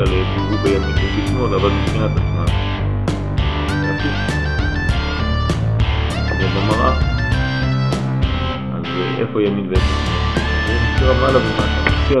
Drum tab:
CC |----------------|----------------|----------------|----------------|
RD |----------------|----------------|----------------|----------------|
HH |x---x---x---x---|x---x---x---x---|x---x---x---x---|x---x-----------|
SD |----o-------o---|----o-------o---|----o-------o---|----o-----------|
BD |o-----o-------o-|o-----o-------o-|o-----o-------o-|o-----o---------|

CC |x---------------|
RD |--x-x-x-x-x-x-x-|
HH |----------------|
SD |----o-----ooo---|
BD |o-------o-----o-|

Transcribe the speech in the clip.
עליהם, הוא בימין והוא בשמאל, אבל מבחינת עצמם, זה הפוך. כמו במראה. אז אה, איפה ימין ואיפה שמאל? אז זה נקרא מעלה ומטה, משפיע